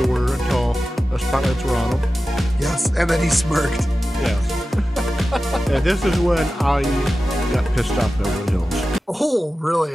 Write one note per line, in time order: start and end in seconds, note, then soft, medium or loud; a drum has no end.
0.00 1.88 D#3 medium
0.00 1.88 B3 medium
0.00 1.88 F#4 medium
0.04 0.37 B1 loud
0.04 0.16 F#4 medium
0.04 0.16 B4 medium
0.04 kick loud
0.04 closed hi-hat medium
0.16 cross-stick medium
0.16 closed hi-hat soft
0.28 open hi-hat loud
0.39 0.72 B1 loud
0.39 0.59 F#4 medium
0.39 0.59 B4 medium
0.39 0.59 G#5 medium
0.39 closed hi-hat medium
0.51 kick loud
0.51 snare loud
0.51 closed hi-hat medium
0.63 closed hi-hat soft
0.74 0.84 B1 loud
0.74 0.87 F#4 medium
0.74 0.87 B4 medium
0.74 0.87 F#5 medium
0.74 open hi-hat loud
0.86 closed hi-hat medium
0.98 kick loud
0.98 closed hi-hat medium
1.21 1.31 B1 loud
1.21 1.30 F#4 loud
1.21 1.30 B4 medium
1.21 1.30 F#5 loud
1.21 open hi-hat loud
1.33 1.54 B1 loud
1.33 1.53 F#4 medium
1.33 1.53 B4 medium
1.33 1.53 C#5 medium
1.33 cross-stick medium
1.33 closed hi-hat medium
1.45 kick loud
1.45 snare loud
1.45 closed hi-hat medium
1.56 1.89 B1 loud
1.56 1.89 F#4 medium
1.56 1.89 B4 medium
1.56 1.89 F#5 loud
1.68 open hi-hat loud
1.80 closed hi-hat medium
1.92 2.24 A#1 loud
1.92 5.63 D3 medium
1.92 5.63 A#3 medium
1.92 5.63 F4 medium
1.92 2.04 F4 medium
1.92 2.04 D5 medium
1.92 kick loud
1.92 closed hi-hat medium
2.03 cross-stick medium
2.03 closed hi-hat soft
2.15 open hi-hat loud
2.15 ride medium
2.27 2.60 A#1 loud
2.27 2.46 F4 medium
2.27 2.46 A#4 medium
2.27 2.46 G#5 medium
2.27 closed hi-hat medium
2.38 kick loud
2.38 snare loud
2.38 closed hi-hat medium
2.50 closed hi-hat soft
2.62 2.72 A#1 loud
2.62 2.74 F4 medium
2.62 2.74 A#4 medium
2.62 2.74 F5 medium
2.62 open hi-hat loud
2.62 ride medium
2.74 closed hi-hat medium
2.85 kick loud
2.85 closed hi-hat medium
3.09 3.42 A#1 loud
3.09 3.41 F4 medium
3.09 3.41 A#4 medium
3.09 3.41 D5 medium
3.09 open hi-hat loud
3.09 ride medium
3.21 closed hi-hat medium
3.32 kick loud
3.32 snare loud
3.32 closed hi-hat medium
3.44 3.77 A#1 medium
3.44 3.76 F4 medium
3.44 3.76 A#4 medium
3.44 3.76 D5 loud
3.56 open hi-hat loud
3.56 ride medium
3.67 cross-stick medium
3.67 closed hi-hat medium
3.79 4.12 A#1 loud
3.79 3.91 F4 medium
3.79 3.91 D5 loud
3.79 kick loud
3.79 closed hi-hat medium
3.91 closed hi-hat soft
4.03 open hi-hat loud
4.03 ride medium
4.14 4.47 A#1 loud
4.14 4.34 F4 medium
4.14 4.34 A#4 medium
4.14 4.34 G#5 medium
4.14 closed hi-hat medium
4.26 kick loud
4.26 snare loud
4.26 closed hi-hat medium
4.38 closed hi-hat soft
4.49 4.59 A#1 loud
4.49 4.62 F4 medium
4.49 4.62 A#4 medium
4.49 4.62 F5 medium
4.49 open hi-hat loud
4.49 ride medium
4.61 closed hi-hat medium
4.73 kick loud
4.73 closed hi-hat medium
4.96 5.29 A#1 loud
4.96 5.29 F4 medium
4.96 5.29 A#4 medium
4.96 5.29 D5 medium
4.96 open hi-hat loud
4.96 ride medium
5.08 cross-stick medium
5.08 closed hi-hat medium
5.20 kick loud
5.20 snare loud
5.20 closed hi-hat medium
5.31 5.64 A#1 loud
5.31 5.64 F4 medium
5.31 5.64 A#4 medium
5.31 5.64 D5 loud
5.43 open hi-hat loud
5.43 ride medium
5.55 closed hi-hat medium
5.67 5.99 G#1 loud
5.67 8.98 B2 medium
5.67 8.98 G#3 medium
5.67 5.79 B3 medium
5.67 5.79 D#4 medium
5.67 5.79 F#4 medium
5.67 8.98 F#4 medium
5.67 5.79 G#4 medium
5.67 5.79 D#5 medium
5.67 kick loud
5.67 closed hi-hat medium
5.78 cross-stick medium
5.78 closed hi-hat soft
5.90 open hi-hat loud
5.90 ride medium
6.02 6.35 G#1 loud
6.02 6.21 B3 medium
6.02 6.21 D#4 medium
6.02 6.21 F#4 medium
6.02 6.21 G#4 medium
6.02 6.21 F#5 medium
6.02 closed hi-hat medium
6.13 kick loud
6.13 snare loud
6.13 closed hi-hat medium
6.25 closed hi-hat soft
6.37 6.47 G#1 loud
6.37 6.49 B3 medium
6.37 6.49 D#4 medium
6.37 6.49 F#4 medium
6.37 6.49 G#4 medium
6.37 6.49 F5 medium
6.37 open hi-hat loud
6.37 ride medium
6.49 closed hi-hat medium
6.60 kick loud
6.60 closed hi-hat medium
6.84 7.17 G#1 loud
6.84 7.16 B3 medium
6.84 7.16 D#4 medium
6.84 7.16 F#4 medium
6.84 7.16 G#4 medium
6.84 7.16 D#5 medium
6.84 open hi-hat loud
6.84 ride medium
6.95 closed hi-hat medium
7.07 kick loud
7.07 snare loud
7.07 closed hi-hat medium
7.19 7.52 G#1 loud
7.19 7.51 B3 medium
7.19 7.51 D#4 medium
7.19 7.51 F#4 medium
7.19 7.51 G#4 medium
7.19 7.51 C#5 loud
7.31 open hi-hat loud
7.31 ride medium
7.42 cross-stick medium
7.42 closed hi-hat medium
7.54 7.87 G#1 loud
7.54 7.66 B3 medium
7.54 7.66 D#4 medium
7.54 7.66 F#4 medium
7.54 7.66 G#4 medium
7.54 7.66 D#5 medium
7.54 kick loud
7.54 closed hi-hat medium
7.66 cross-stick medium
7.66 closed hi-hat soft
7.78 open hi-hat loud
7.78 ride medium
7.89 8.22 G#1 loud
7.89 8.09 B3 medium
7.89 8.09 D#4 medium
7.89 8.09 F#4 medium
7.89 8.09 G#4 medium
7.89 8.09 F#5 medium
7.89 closed hi-hat medium
8.01 kick loud
8.01 snare loud
8.01 closed hi-hat medium
8.13 closed hi-hat soft
8.24 8.34 G#1 loud
8.24 8.37 B3 medium
8.24 8.37 D#4 medium
8.24 8.37 F#4 medium
8.24 8.37 G#4 medium
8.24 8.37 F5 medium
8.24 open hi-hat loud
8.24 ride medium
8.36 closed hi-hat medium
8.48 kick loud
8.48 closed hi-hat medium
8.60 closed hi-hat soft
8.71 8.81 G#1 loud
8.71 8.80 B3 loud
8.71 8.80 D#4 medium
8.71 8.80 F#4 medium
8.71 8.80 G#4 medium
8.71 8.80 F5 loud
8.71 open hi-hat loud
8.71 ride medium
8.83 8.95 G#1 loud
8.83 8.98 B3 medium
8.83 8.98 D#4 medium
8.83 8.98 F#4 medium
8.83 8.98 G#4 medium
8.83 8.98 C#5 medium
8.83 cross-stick medium
8.83 closed hi-hat medium
8.95 snare loud
8.95 closed hi-hat medium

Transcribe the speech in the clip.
were until the spotlights were on him. Yes, and then he smirked. Yes. and this is when I got pissed off Beverly Hills. Oh, really?